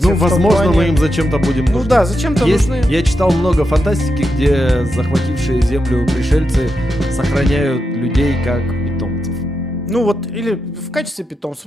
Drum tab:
CC |----------------|----------------|----------------|----------------|
HH |x-x-x-x-x-x-x-x-|x-x-x-x-x-x-x-x-|x-x-x-x-x-x-x-x-|x-x-x-x---------|
SD |----o-------o---|----o-------o---|----o-------o---|----o---oo-oo-oo|
BD |o-----o-o-----o-|------o-o-o---o-|o-----o-o-------|o-----o-o-------|

CC |------x---------|----------------|
HH |----------------|----------------|
SD |o---------------|----------------|
BD |o-----o---------|----------------|